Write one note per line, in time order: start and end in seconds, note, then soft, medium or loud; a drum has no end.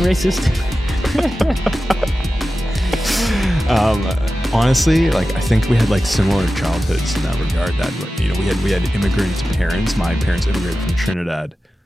0.00 0.71 F1 loud
0.00 1.36 C3 medium
0.00 0.19 F3 medium
0.00 1.37 F3 medium
0.00 1.36 A3 medium
0.00 0.19 C4 medium
0.00 0.19 F4 loud
0.00 1.37 F4 medium
0.00 1.40 A4 medium
0.00 2.24 D5 medium
0.00 1.40 G5 medium
0.00 1.40 C6 medium
0.04 kick loud
0.04 closed hi-hat medium
0.13 shaker soft
0.21 1.39 F3 medium
0.21 1.39 C4 medium
0.21 1.39 F4 loud
0.21 closed hi-hat medium
0.21 shaker medium
0.38 snare loud
0.38 closed hi-hat medium
0.46 snare medium
0.55 kick medium
0.55 open hi-hat medium
0.55 shaker medium
0.72 1.04 F1 loud
0.72 kick loud
0.72 snare soft
0.72 closed hi-hat medium
0.89 kick loud
0.89 snare soft
0.89 closed hi-hat medium
0.89 shaker medium
0.97 snare soft
1.06 snare loud
1.06 closed hi-hat medium
1.14 kick medium
1.23 closed hi-hat medium
1.23 shaker medium
1.31 snare soft
1.40 1.72 E1 loud
1.40 4.08 B2 medium
1.40 4.08 E3 medium
1.40 4.08 G#3 medium
1.40 4.08 E4 medium
1.40 4.95 B4 medium
1.40 kick loud
1.40 closed hi-hat medium
1.56 2.90 E3 medium
1.56 2.90 B3 medium
1.56 2.90 E4 medium
1.56 closed hi-hat medium
1.56 shaker medium
1.61 4.11 G#5 medium
1.67 5.11 E5 medium
1.74 2.06 E1 medium
1.74 snare loud
1.74 closed hi-hat medium
1.82 snare medium
1.91 closed hi-hat medium
1.91 shaker medium
2.07 3.42 E1 loud
2.07 kick loud
2.07 snare soft
2.07 closed hi-hat medium
2.24 kick loud
2.24 closed hi-hat medium
2.24 shaker medium
2.41 snare loud
2.41 closed hi-hat medium
2.58 6.82 B5 medium
2.58 closed hi-hat medium
2.58 shaker medium
2.75 kick loud
2.75 closed hi-hat loud
2.92 4.10 E3 medium
2.92 4.10 B3 medium
2.92 4.10 E4 loud
2.92 closed hi-hat medium
2.92 shaker medium
3.09 snare loud
3.09 closed hi-hat medium
3.26 kick medium
3.26 open hi-hat medium
3.26 shaker medium
3.43 3.59 E1 loud
3.43 kick loud
3.43 snare soft
3.43 closed hi-hat loud
3.60 3.93 D2 medium
3.60 kick loud
3.60 snare soft
3.60 closed hi-hat medium
3.60 shaker medium
3.69 snare soft
3.77 snare loud
3.77 closed hi-hat loud
3.85 kick medium
3.94 4.10 B1 medium
3.94 closed hi-hat medium
3.94 shaker medium
4.02 snare soft
4.11 4.43 G1 loud
4.11 6.79 D3 medium
4.11 6.79 G3 medium
4.11 6.79 B3 medium
4.11 6.79 G4 medium
4.11 6.82 A4 medium
4.11 kick loud
4.11 closed hi-hat loud
4.28 5.61 G3 medium
4.28 5.61 D4 medium
4.28 5.61 G4 loud
4.28 closed hi-hat medium
4.28 shaker medium
4.40 6.82 D5 medium
4.45 4.77 G1 medium
4.45 snare loud
4.45 closed hi-hat loud
4.53 snare soft
4.62 closed hi-hat medium
4.62 shaker medium
4.77 6.13 G1 loud
4.77 6.82 G5 medium
4.77 kick loud
4.77 snare soft
4.77 closed hi-hat loud
4.96 kick loud
4.96 closed hi-hat medium
4.96 shaker medium
5.13 snare loud
5.13 closed hi-hat loud
5.30 closed hi-hat medium
5.30 shaker medium
5.46 kick loud
5.46 closed hi-hat medium
5.55 shaker soft
5.63 6.30 G3 medium
5.63 6.30 D4 medium
5.63 6.30 G4 loud
5.63 closed hi-hat medium
5.63 shaker medium
5.80 snare loud
5.80 closed hi-hat loud
5.97 kick medium
5.97 open hi-hat medium
5.97 shaker medium
6.14 6.30 A1 loud
6.14 kick loud
6.14 snare medium
6.14 closed hi-hat loud
6.23 snare medium
6.31 6.81 B1 loud
6.31 6.38 G3 medium
6.31 6.38 D4 medium
6.31 6.38 G4 medium
6.31 kick loud
6.31 snare medium
6.31 closed hi-hat medium
6.31 shaker medium
6.39 6.47 G3 medium
6.39 6.47 D4 medium
6.39 6.47 G4 loud
6.39 snare medium
6.48 snare medium
6.48 closed hi-hat loud
6.57 kick medium
6.57 snare medium
6.65 snare loud
6.65 closed hi-hat medium
6.65 shaker medium
6.74 snare medium
6.74 shaker soft
6.82 7.32 A1 loud
6.82 11.14 C3 medium
6.82 9.51 E3 medium
6.82 11.14 A3 medium
6.82 9.51 E4 medium
6.82 kick loud
6.82 closed hi-hat loud
6.82 crash loud
6.99 8.33 A3 medium
6.99 8.33 E4 medium
6.99 8.33 A4 loud
6.99 closed hi-hat medium
6.99 shaker medium
7.16 snare loud
7.16 closed hi-hat medium
7.24 snare medium
7.33 7.65 G1 loud
7.33 closed hi-hat medium
7.33 shaker medium
7.50 kick loud
7.50 snare soft
7.50 closed hi-hat loud
7.67 kick loud
7.67 closed hi-hat medium
7.67 shaker medium
7.84 snare loud
7.84 closed hi-hat loud
8.01 closed hi-hat medium
8.01 shaker medium
8.18 kick loud
8.18 closed hi-hat medium
8.34 9.52 A1 loud
8.34 9.52 A3 medium
8.34 9.52 E4 medium
8.34 9.52 A4 loud
8.34 closed hi-hat medium
8.34 shaker medium
8.52 snare loud
8.52 closed hi-hat medium
8.69 open hi-hat medium
8.69 shaker medium
8.85 kick loud
8.85 snare soft
8.85 closed hi-hat medium
9.02 kick loud
9.02 snare soft
9.02 closed hi-hat medium
9.02 shaker medium
9.11 snare medium
9.19 snare loud
9.19 closed hi-hat loud
9.36 closed hi-hat medium
9.36 shaker medium
9.45 snare soft
9.53 10.03 F1 loud
9.53 11.14 F3 medium
9.53 11.14 F4 medium
9.53 kick loud
9.53 closed hi-hat medium
9.70 11.04 F3 medium
9.70 11.04 C4 medium
9.70 11.04 F4 loud
9.70 closed hi-hat medium
9.70 shaker medium
9.87 snare loud
9.87 closed hi-hat medium
9.96 snare medium
10.04 10.37 C2 medium
10.04 closed hi-hat medium
10.04 shaker medium
10.21 kick loud
10.21 snare soft
10.21 closed hi-hat loud
10.38 10.88 A1 loud
10.38 kick loud
10.38 closed hi-hat medium
10.38 shaker medium
10.55 snare loud
10.55 closed hi-hat medium
10.72 closed hi-hat medium
10.72 shaker medium
10.89 kick loud
10.89 closed hi-hat medium
10.97 shaker soft
11.06 11.14 F3 medium
11.06 11.14 C4 medium
11.06 11.14 F4 medium
11.06 closed hi-hat medium
11.06 shaker medium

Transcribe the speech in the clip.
racist? Um, honestly, like I think we had like similar childhoods in that regard. That you know, we had we had immigrant parents. My parents immigrated from Trinidad